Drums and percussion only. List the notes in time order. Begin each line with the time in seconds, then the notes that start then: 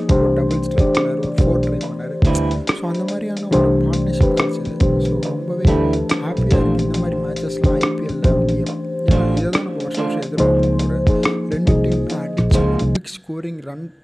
0.09 kick, closed hi-hat
0.51 closed hi-hat
0.78 kick, closed hi-hat
0.95 cross-stick, closed hi-hat
1.23 closed hi-hat
1.38 kick, closed hi-hat
1.63 closed hi-hat
1.81 closed hi-hat
2.22 kick, closed hi-hat
2.51 closed hi-hat
2.67 cross-stick, closed hi-hat
2.94 closed hi-hat
3.08 closed hi-hat
3.37 closed hi-hat
3.53 closed hi-hat
3.93 closed hi-hat
4.21 kick, closed hi-hat
4.37 cross-stick, closed hi-hat
4.65 closed hi-hat
4.80 kick, closed hi-hat
5.05 closed hi-hat
5.23 closed hi-hat
5.65 kick, closed hi-hat
5.93 closed hi-hat
6.09 cross-stick, closed hi-hat
6.37 closed hi-hat
6.51 kick, closed hi-hat
6.79 closed hi-hat
6.94 closed hi-hat
7.36 closed hi-hat
7.64 kick, closed hi-hat
7.81 cross-stick, closed hi-hat
8.09 closed hi-hat
8.24 kick, closed hi-hat
8.49 closed hi-hat
8.66 closed hi-hat
9.08 kick, closed hi-hat
9.37 closed hi-hat
9.53 cross-stick, closed hi-hat
9.80 closed hi-hat
9.94 closed hi-hat
10.22 closed hi-hat
10.38 closed hi-hat
10.63 closed hi-hat
10.79 closed hi-hat
11.07 kick, closed hi-hat
11.23 cross-stick, closed hi-hat
11.52 closed hi-hat
11.67 kick, closed hi-hat
11.92 closed hi-hat
12.10 closed hi-hat
12.37 cross-stick, closed hi-hat
12.51 kick, closed hi-hat
12.79 closed hi-hat